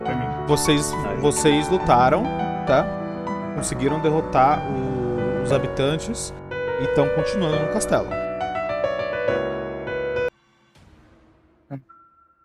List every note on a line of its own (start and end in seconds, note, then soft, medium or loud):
0.00 0.10 A3 soft
0.00 0.11 C#4 soft
0.00 0.10 F#4 soft
0.00 0.10 A4 medium
0.00 0.10 B4 medium
0.05 1.78 D2 medium
0.05 0.50 F#5 medium
0.22 0.46 A3 soft
0.38 0.61 F#4 soft
0.51 0.75 D4 soft
0.51 0.65 A5 medium
0.65 0.90 A3 soft
0.65 0.95 C#6 medium
0.81 1.23 F#4 soft
0.93 1.38 B5 medium
1.09 1.32 A3 soft
1.24 1.47 F#4 soft
1.37 1.61 D4 soft
1.37 1.52 A5 medium
1.51 1.76 A3 soft
1.51 1.80 G5 medium
1.67 1.81 F#4 soft
1.80 3.55 E2 medium
1.80 2.24 A5 medium
1.97 2.20 G3 soft
2.11 2.34 E4 soft
2.25 2.49 B3 soft
2.25 2.39 G5 medium
2.39 2.64 G3 soft
2.39 2.69 F#5 medium
2.55 2.98 E4 soft
2.67 3.27 D5 medium
2.85 3.08 G3 soft
3.00 3.23 E4 soft
3.15 3.38 B3 soft
3.27 3.53 G3 soft
3.27 3.89 B5 medium
3.42 3.58 E4 soft
3.58 4.51 B1 soft
3.74 4.00 F#3 soft
3.88 4.16 D4 soft
3.88 4.53 A5 medium
4.06 4.32 B3 soft
4.21 4.47 F#3 soft
4.37 4.54 D4 soft
4.51 5.50 G1 soft
4.51 5.18 G5 medium
4.70 4.96 G3 soft
4.86 5.13 D4 soft
5.03 5.29 B3 soft
5.18 5.47 G3 soft
5.18 5.52 B4 medium
5.36 5.53 D4 soft
5.48 7.47 F#1 soft
5.48 7.48 A#3 soft
5.48 7.48 C#4 soft
5.48 7.49 F#4 soft
5.48 7.17 C#5 medium
6.51 6.69 B4 medium
6.68 6.86 A#4 medium
6.84 7.03 B4 medium
7.02 7.20 D5 medium
7.19 7.52 C#5 medium
7.52 9.26 B1 soft
7.52 9.26 B3 soft
7.52 9.26 D4 soft
7.52 9.26 F#4 soft
7.52 8.12 D5 medium
8.11 8.42 E5 medium
8.41 8.56 F#5 medium
8.55 8.71 E5 medium
8.69 8.85 D5 medium
8.84 9.00 C#5 medium
8.99 9.15 D5 medium
9.13 9.29 B4 medium
9.28 10.29 C#2 soft
9.28 10.29 A#3 soft
9.28 10.29 E4 soft
9.28 10.29 F#4 soft
9.28 9.88 C#5 medium
9.87 10.15 B4 medium
10.16 10.29 B4 medium